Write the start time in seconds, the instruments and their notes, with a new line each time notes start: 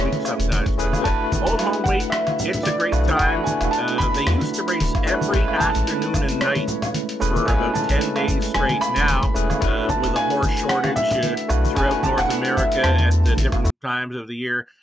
Already playing: tine electric piano A3 C#4 E4 G#4 B4
0.00 grand piano C#5
0.12 closed hi-hat, high conga
0.25 low woodblock, shaker
0.39 sub bass E1, closed hi-hat, shaker
0.52 sub bass E1, closed hi-hat, high conga, shaker
0.66 kick, closed hi-hat
0.78 sub bass E1, tine electric piano A3 C#4 E4 G#4 B4, shaker
0.93 high conga, low woodblock, shaker
1.04 sub bass E1, tine electric piano A3 D4 E4 F#4 B4, grand piano A5, kick, closed hi-hat, shaker
1.32 kick, high conga, low conga, shaker
1.46 sub bass E1, closed hi-hat, shaker
1.59 closed hi-hat, low woodblock, shaker
1.73 closed hi-hat
1.84 grand piano F#5, kick, high conga, shaker
2.00 closed hi-hat, shaker
2.10 grand piano E5, cross-stick, closed hi-hat, shaker
2.27 closed hi-hat, high conga, low woodblock
2.39 low conga, shaker
2.53 closed hi-hat, low conga, shaker
2.63 grand piano D5, closed hi-hat, high conga, shaker
2.80 closed hi-hat
2.92 sub bass B1, tine electric piano A3 D4 E4 F#4 B4, low woodblock, shaker
3.07 high conga, shaker
3.17 sub bass E1, tine electric piano A3 D4 E4 F#4, grand piano F#5, kick, closed hi-hat, shaker
3.21 tine electric piano B4
3.44 grand piano G#5, high conga, low conga, shaker
3.61 sub bass E1, closed hi-hat, low woodblock, shaker
3.71 grand piano A5, closed hi-hat, shaker
3.88 closed hi-hat
3.98 grand piano B5, kick, high conga, shaker
4.14 closed hi-hat, shaker
4.26 sub bass E2, cross-stick, closed hi-hat, low woodblock, shaker
4.41 closed hi-hat, high conga
4.54 shaker
4.68 closed hi-hat, shaker
4.80 sub bass D1, closed hi-hat, high conga, shaker
4.95 kick, closed hi-hat, low woodblock
5.06 tine electric piano A3 D4 E4 F#4 B4, shaker
5.21 high conga, shaker
5.32 sub bass A1, tine electric piano G#3 A3 C#4 E4 B4, kick, closed hi-hat, shaker
5.48 low woodblock
5.60 grand piano A5, kick, high conga, low conga, shaker
5.75 sub bass A1, closed hi-hat, shaker
5.87 closed hi-hat, shaker
6.02 closed hi-hat
6.14 kick, high conga, low woodblock, shaker
6.29 closed hi-hat, shaker
6.41 grand piano C#5, cross-stick, closed hi-hat, shaker
6.55 closed hi-hat, high conga
6.68 low conga, shaker
6.82 closed hi-hat, low conga, low woodblock, shaker
6.94 closed hi-hat, high conga, shaker
7.09 closed hi-hat
7.20 sub bass E1, tine electric piano A3 C#4 E4 G#4 B4, shaker
7.36 high conga, shaker
7.46 sub bass A1, tine electric piano G#3 A3 C#4 E4 B4, grand piano G#5, kick, closed hi-hat, low woodblock, shaker
7.74 grand piano A5, high conga, low conga, shaker
7.89 sub bass A1, closed hi-hat, shaker
8.01 closed hi-hat, shaker
8.16 closed hi-hat, low woodblock
8.28 kick, high conga, shaker
8.42 closed hi-hat, shaker
8.54 sub bass E1, grand piano G#5, cross-stick, closed hi-hat, shaker
8.69 closed hi-hat, high conga
8.81 grand piano B5, low woodblock, shaker
8.96 sub bass E1, closed hi-hat, shaker
9.08 sub bass E1, closed hi-hat, high conga, shaker
9.23 kick, closed hi-hat
9.34 sub bass E1, tine electric piano A3 C#4 E4 G#4 B4, shaker
9.50 high conga, low woodblock, shaker
9.61 sub bass E1, tine electric piano A3 D4 E4 F#4 B4, kick, closed hi-hat, shaker
9.89 grand piano A5, kick, high conga, low conga, shaker
10.04 sub bass E1, closed hi-hat, shaker
10.16 grand piano G#5, closed hi-hat, low woodblock, shaker
10.30 closed hi-hat
10.43 kick, high conga, shaker
10.57 closed hi-hat, shaker
10.69 grand piano F#5, cross-stick, closed hi-hat, shaker
10.84 closed hi-hat, high conga, low woodblock
10.96 grand piano E5, low conga, shaker
11.11 closed hi-hat, low conga, shaker
11.23 closed hi-hat, high conga, shaker
11.37 closed hi-hat
11.49 sub bass B1, tine electric piano A3 D4 E4 F#4 B4, low woodblock, shaker
11.65 high conga, shaker
11.75 sub bass E1, tine electric piano A3 D4 E4 F#4 B4, grand piano G#5, kick, closed hi-hat, shaker
11.91 closed hi-hat
12.03 grand piano A5, kick, high conga, low conga, shaker
12.18 sub bass E1, grand piano F#5, closed hi-hat, low woodblock, shaker
12.30 closed hi-hat, shaker
12.45 closed hi-hat
12.57 grand piano E5, kick, high conga, shaker
12.72 closed hi-hat, shaker
12.83 sub bass E2, grand piano A5, cross-stick, closed hi-hat, low woodblock, shaker
12.99 closed hi-hat, high conga
13.11 shaker
13.25 sub bass A1, closed hi-hat, shaker
13.37 sub bass A1, closed hi-hat, high conga, shaker
13.52 kick, closed hi-hat, low woodblock
13.64 sub bass E2, tine electric piano A3 D4 E4 F#4 A4, shaker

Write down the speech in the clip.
week sometimes. But uh, Old Home Week, it's a great time. Uh, they used to race every afternoon and night for about 10 days straight now uh, with a horse shortage uh, throughout North America at the different times of the year.